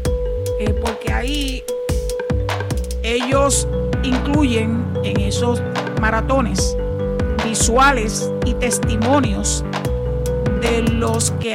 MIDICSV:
0, 0, Header, 1, 5, 480
1, 0, Start_track
1, 0, Tempo, 408163
1, 61, Time_signature, 4, 2, 24, 8
1, 13446, End_track
2, 0, Start_track
2, 0, Title_t, "Kalimba"
2, 0, Program_c, 0, 108
2, 66, Note_on_c, 0, 71, 102
2, 283, Note_off_c, 0, 71, 0
2, 299, Note_on_c, 0, 69, 78
2, 520, Note_off_c, 0, 69, 0
2, 547, Note_on_c, 0, 71, 87
2, 883, Note_off_c, 0, 71, 0
2, 901, Note_on_c, 0, 69, 72
2, 1934, Note_off_c, 0, 69, 0
2, 1976, Note_on_c, 0, 71, 99
2, 2198, Note_off_c, 0, 71, 0
2, 2221, Note_on_c, 0, 69, 90
2, 2440, Note_off_c, 0, 69, 0
2, 2466, Note_on_c, 0, 71, 80
2, 2803, Note_off_c, 0, 71, 0
2, 2821, Note_on_c, 0, 73, 68
2, 3854, Note_off_c, 0, 73, 0
2, 3902, Note_on_c, 0, 71, 104
2, 4121, Note_off_c, 0, 71, 0
2, 4143, Note_on_c, 0, 69, 77
2, 4362, Note_off_c, 0, 69, 0
2, 4386, Note_on_c, 0, 71, 85
2, 4723, Note_off_c, 0, 71, 0
2, 4745, Note_on_c, 0, 69, 78
2, 5776, Note_off_c, 0, 69, 0
2, 5823, Note_on_c, 0, 71, 102
2, 6041, Note_off_c, 0, 71, 0
2, 6060, Note_on_c, 0, 69, 90
2, 6280, Note_off_c, 0, 69, 0
2, 6294, Note_on_c, 0, 71, 80
2, 6636, Note_off_c, 0, 71, 0
2, 6656, Note_on_c, 0, 73, 71
2, 7692, Note_off_c, 0, 73, 0
2, 7746, Note_on_c, 0, 71, 107
2, 7963, Note_off_c, 0, 71, 0
2, 7979, Note_on_c, 0, 69, 78
2, 8199, Note_off_c, 0, 69, 0
2, 8227, Note_on_c, 0, 71, 88
2, 8563, Note_off_c, 0, 71, 0
2, 8581, Note_on_c, 0, 69, 76
2, 9614, Note_off_c, 0, 69, 0
2, 9655, Note_on_c, 0, 71, 96
2, 9877, Note_off_c, 0, 71, 0
2, 9899, Note_on_c, 0, 69, 93
2, 10119, Note_off_c, 0, 69, 0
2, 10145, Note_on_c, 0, 71, 78
2, 10482, Note_off_c, 0, 71, 0
2, 10500, Note_on_c, 0, 73, 70
2, 11534, Note_off_c, 0, 73, 0
2, 11583, Note_on_c, 0, 71, 101
2, 11801, Note_off_c, 0, 71, 0
2, 11824, Note_on_c, 0, 69, 80
2, 12042, Note_off_c, 0, 69, 0
2, 12065, Note_on_c, 0, 71, 86
2, 12402, Note_off_c, 0, 71, 0
2, 12424, Note_on_c, 0, 69, 79
2, 13446, Note_off_c, 0, 69, 0
2, 13446, End_track
3, 0, Start_track
3, 0, Title_t, "Clean electric guitar"
3, 0, Program_c, 1, 27
3, 3901, Note_on_c, 1, 47, 96
3, 4141, Note_on_c, 1, 50, 76
3, 4381, Note_on_c, 1, 54, 76
3, 4622, Note_on_c, 1, 59, 98
3, 4861, Note_on_c, 1, 62, 89
3, 5087, Note_off_c, 1, 47, 0
3, 5102, Note_on_c, 1, 47, 73
3, 5327, Note_off_c, 1, 50, 0
3, 5341, Note_on_c, 1, 50, 89
3, 5568, Note_off_c, 1, 54, 0
3, 5582, Note_on_c, 1, 54, 78
3, 5807, Note_off_c, 1, 47, 0
3, 5821, Note_on_c, 1, 47, 91
3, 5822, Note_off_c, 1, 59, 0
3, 6046, Note_off_c, 1, 50, 0
3, 6060, Note_on_c, 1, 50, 76
3, 6061, Note_off_c, 1, 62, 0
3, 6286, Note_off_c, 1, 54, 0
3, 6301, Note_on_c, 1, 54, 84
3, 6540, Note_on_c, 1, 59, 93
3, 6780, Note_on_c, 1, 62, 83
3, 7006, Note_off_c, 1, 47, 0
3, 7020, Note_on_c, 1, 47, 73
3, 7247, Note_off_c, 1, 50, 0
3, 7261, Note_on_c, 1, 50, 92
3, 7487, Note_off_c, 1, 54, 0
3, 7502, Note_on_c, 1, 54, 80
3, 7736, Note_off_c, 1, 47, 0
3, 7741, Note_off_c, 1, 50, 0
3, 7741, Note_off_c, 1, 59, 0
3, 7741, Note_off_c, 1, 62, 0
3, 7741, Note_on_c, 1, 43, 90
3, 7742, Note_off_c, 1, 54, 0
3, 7981, Note_on_c, 1, 50, 78
3, 8220, Note_on_c, 1, 55, 79
3, 8461, Note_on_c, 1, 59, 92
3, 8696, Note_off_c, 1, 59, 0
3, 8701, Note_on_c, 1, 62, 81
3, 8927, Note_off_c, 1, 43, 0
3, 8941, Note_on_c, 1, 43, 75
3, 9168, Note_off_c, 1, 50, 0
3, 9182, Note_on_c, 1, 50, 88
3, 9407, Note_off_c, 1, 55, 0
3, 9422, Note_on_c, 1, 55, 77
3, 9647, Note_off_c, 1, 43, 0
3, 9661, Note_on_c, 1, 43, 94
3, 9888, Note_off_c, 1, 50, 0
3, 9901, Note_off_c, 1, 62, 0
3, 9902, Note_on_c, 1, 50, 80
3, 10128, Note_off_c, 1, 55, 0
3, 10142, Note_on_c, 1, 55, 88
3, 10382, Note_on_c, 1, 59, 93
3, 10617, Note_off_c, 1, 59, 0
3, 10622, Note_on_c, 1, 62, 82
3, 10848, Note_off_c, 1, 43, 0
3, 10862, Note_on_c, 1, 43, 71
3, 11086, Note_off_c, 1, 50, 0
3, 11100, Note_on_c, 1, 50, 92
3, 11327, Note_off_c, 1, 55, 0
3, 11341, Note_on_c, 1, 55, 76
3, 11576, Note_off_c, 1, 43, 0
3, 11581, Note_off_c, 1, 50, 0
3, 11581, Note_off_c, 1, 55, 0
3, 11581, Note_on_c, 1, 47, 93
3, 11582, Note_off_c, 1, 62, 0
3, 11822, Note_on_c, 1, 50, 72
3, 12061, Note_on_c, 1, 54, 77
3, 12300, Note_on_c, 1, 59, 101
3, 12541, Note_on_c, 1, 62, 90
3, 12767, Note_off_c, 1, 47, 0
3, 12781, Note_on_c, 1, 47, 78
3, 13007, Note_off_c, 1, 50, 0
3, 13021, Note_on_c, 1, 50, 91
3, 13247, Note_off_c, 1, 54, 0
3, 13261, Note_on_c, 1, 54, 81
3, 13446, Note_off_c, 1, 47, 0
3, 13446, Note_off_c, 1, 50, 0
3, 13446, Note_off_c, 1, 54, 0
3, 13446, Note_off_c, 1, 59, 0
3, 13446, Note_off_c, 1, 62, 0
3, 13446, End_track
4, 0, Start_track
4, 0, Title_t, "808-style bass"
4, 0, Program_c, 2, 38
4, 61, Note_on_c, 2, 31, 106
4, 421, Note_on_c, 2, 43, 101
4, 439, Note_off_c, 2, 31, 0
4, 601, Note_on_c, 2, 31, 99
4, 618, Note_off_c, 2, 43, 0
4, 772, Note_off_c, 2, 31, 0
4, 781, Note_on_c, 2, 38, 105
4, 1012, Note_off_c, 2, 38, 0
4, 1261, Note_on_c, 2, 31, 106
4, 1837, Note_off_c, 2, 31, 0
4, 2223, Note_on_c, 2, 31, 104
4, 2453, Note_off_c, 2, 31, 0
4, 2702, Note_on_c, 2, 43, 104
4, 3163, Note_off_c, 2, 43, 0
4, 3182, Note_on_c, 2, 35, 105
4, 3643, Note_off_c, 2, 35, 0
4, 3901, Note_on_c, 2, 35, 110
4, 4593, Note_off_c, 2, 35, 0
4, 4621, Note_on_c, 2, 35, 103
4, 5082, Note_off_c, 2, 35, 0
4, 5101, Note_on_c, 2, 42, 104
4, 6023, Note_off_c, 2, 42, 0
4, 6063, Note_on_c, 2, 42, 106
4, 6638, Note_off_c, 2, 42, 0
4, 7022, Note_on_c, 2, 35, 103
4, 7713, Note_off_c, 2, 35, 0
4, 7742, Note_on_c, 2, 31, 107
4, 8101, Note_on_c, 2, 43, 96
4, 8119, Note_off_c, 2, 31, 0
4, 8282, Note_on_c, 2, 31, 97
4, 8299, Note_off_c, 2, 43, 0
4, 8453, Note_off_c, 2, 31, 0
4, 8462, Note_on_c, 2, 38, 107
4, 8692, Note_off_c, 2, 38, 0
4, 8942, Note_on_c, 2, 31, 106
4, 9518, Note_off_c, 2, 31, 0
4, 9903, Note_on_c, 2, 31, 105
4, 10133, Note_off_c, 2, 31, 0
4, 10381, Note_on_c, 2, 43, 106
4, 10842, Note_off_c, 2, 43, 0
4, 10862, Note_on_c, 2, 35, 105
4, 11322, Note_off_c, 2, 35, 0
4, 11581, Note_on_c, 2, 35, 114
4, 12273, Note_off_c, 2, 35, 0
4, 12301, Note_on_c, 2, 35, 103
4, 12762, Note_off_c, 2, 35, 0
4, 12781, Note_on_c, 2, 42, 103
4, 13446, Note_off_c, 2, 42, 0
4, 13446, End_track
5, 0, Start_track
5, 0, Title_t, "Drums"
5, 60, Note_on_c, 9, 42, 90
5, 61, Note_on_c, 9, 36, 105
5, 178, Note_off_c, 9, 42, 0
5, 179, Note_off_c, 9, 36, 0
5, 543, Note_on_c, 9, 42, 83
5, 661, Note_off_c, 9, 42, 0
5, 781, Note_on_c, 9, 36, 91
5, 899, Note_off_c, 9, 36, 0
5, 1019, Note_on_c, 9, 42, 76
5, 1021, Note_on_c, 9, 39, 109
5, 1137, Note_off_c, 9, 42, 0
5, 1139, Note_off_c, 9, 39, 0
5, 1261, Note_on_c, 9, 36, 97
5, 1263, Note_on_c, 9, 42, 68
5, 1379, Note_off_c, 9, 36, 0
5, 1380, Note_off_c, 9, 42, 0
5, 1501, Note_on_c, 9, 42, 43
5, 1581, Note_off_c, 9, 42, 0
5, 1581, Note_on_c, 9, 42, 57
5, 1661, Note_off_c, 9, 42, 0
5, 1661, Note_on_c, 9, 42, 71
5, 1742, Note_off_c, 9, 42, 0
5, 1742, Note_on_c, 9, 42, 71
5, 1859, Note_off_c, 9, 42, 0
5, 1981, Note_on_c, 9, 42, 88
5, 2098, Note_off_c, 9, 42, 0
5, 2222, Note_on_c, 9, 36, 92
5, 2222, Note_on_c, 9, 46, 96
5, 2340, Note_off_c, 9, 36, 0
5, 2340, Note_off_c, 9, 46, 0
5, 2464, Note_on_c, 9, 42, 82
5, 2581, Note_off_c, 9, 42, 0
5, 2582, Note_on_c, 9, 37, 68
5, 2699, Note_off_c, 9, 37, 0
5, 2702, Note_on_c, 9, 36, 90
5, 2819, Note_off_c, 9, 36, 0
5, 2940, Note_on_c, 9, 42, 72
5, 2942, Note_on_c, 9, 39, 110
5, 3057, Note_off_c, 9, 42, 0
5, 3059, Note_off_c, 9, 39, 0
5, 3061, Note_on_c, 9, 37, 99
5, 3178, Note_off_c, 9, 37, 0
5, 3181, Note_on_c, 9, 42, 72
5, 3182, Note_on_c, 9, 36, 94
5, 3262, Note_off_c, 9, 42, 0
5, 3262, Note_on_c, 9, 42, 55
5, 3299, Note_off_c, 9, 36, 0
5, 3341, Note_off_c, 9, 42, 0
5, 3341, Note_on_c, 9, 42, 42
5, 3419, Note_off_c, 9, 42, 0
5, 3419, Note_on_c, 9, 42, 68
5, 3537, Note_off_c, 9, 42, 0
5, 3781, Note_on_c, 9, 39, 99
5, 3898, Note_off_c, 9, 39, 0
5, 3902, Note_on_c, 9, 36, 102
5, 4019, Note_off_c, 9, 36, 0
5, 4622, Note_on_c, 9, 36, 90
5, 4739, Note_off_c, 9, 36, 0
5, 4863, Note_on_c, 9, 39, 112
5, 4980, Note_off_c, 9, 39, 0
5, 5102, Note_on_c, 9, 36, 93
5, 5219, Note_off_c, 9, 36, 0
5, 6063, Note_on_c, 9, 36, 94
5, 6180, Note_off_c, 9, 36, 0
5, 6782, Note_on_c, 9, 39, 115
5, 6900, Note_off_c, 9, 39, 0
5, 6901, Note_on_c, 9, 37, 99
5, 7019, Note_off_c, 9, 37, 0
5, 7022, Note_on_c, 9, 36, 92
5, 7140, Note_off_c, 9, 36, 0
5, 7742, Note_on_c, 9, 36, 103
5, 7859, Note_off_c, 9, 36, 0
5, 8462, Note_on_c, 9, 36, 90
5, 8579, Note_off_c, 9, 36, 0
5, 8702, Note_on_c, 9, 39, 115
5, 8820, Note_off_c, 9, 39, 0
5, 8942, Note_on_c, 9, 36, 93
5, 9059, Note_off_c, 9, 36, 0
5, 9903, Note_on_c, 9, 36, 93
5, 10020, Note_off_c, 9, 36, 0
5, 10261, Note_on_c, 9, 37, 68
5, 10379, Note_off_c, 9, 37, 0
5, 10381, Note_on_c, 9, 36, 93
5, 10499, Note_off_c, 9, 36, 0
5, 10622, Note_on_c, 9, 39, 115
5, 10739, Note_off_c, 9, 39, 0
5, 10740, Note_on_c, 9, 37, 101
5, 10858, Note_off_c, 9, 37, 0
5, 10861, Note_on_c, 9, 36, 93
5, 10979, Note_off_c, 9, 36, 0
5, 11460, Note_on_c, 9, 39, 100
5, 11578, Note_off_c, 9, 39, 0
5, 11581, Note_on_c, 9, 36, 106
5, 11581, Note_on_c, 9, 42, 90
5, 11699, Note_off_c, 9, 36, 0
5, 11699, Note_off_c, 9, 42, 0
5, 12064, Note_on_c, 9, 42, 83
5, 12181, Note_off_c, 9, 42, 0
5, 12301, Note_on_c, 9, 36, 89
5, 12419, Note_off_c, 9, 36, 0
5, 12539, Note_on_c, 9, 42, 73
5, 12541, Note_on_c, 9, 39, 113
5, 12657, Note_off_c, 9, 42, 0
5, 12659, Note_off_c, 9, 39, 0
5, 12781, Note_on_c, 9, 36, 94
5, 12783, Note_on_c, 9, 42, 69
5, 12899, Note_off_c, 9, 36, 0
5, 12900, Note_off_c, 9, 42, 0
5, 13020, Note_on_c, 9, 42, 42
5, 13101, Note_off_c, 9, 42, 0
5, 13101, Note_on_c, 9, 42, 58
5, 13181, Note_off_c, 9, 42, 0
5, 13181, Note_on_c, 9, 42, 71
5, 13261, Note_off_c, 9, 42, 0
5, 13261, Note_on_c, 9, 42, 75
5, 13379, Note_off_c, 9, 42, 0
5, 13446, End_track
0, 0, End_of_file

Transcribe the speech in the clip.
eh, porque ahí ellos incluyen en esos maratones visuales y testimonios de los que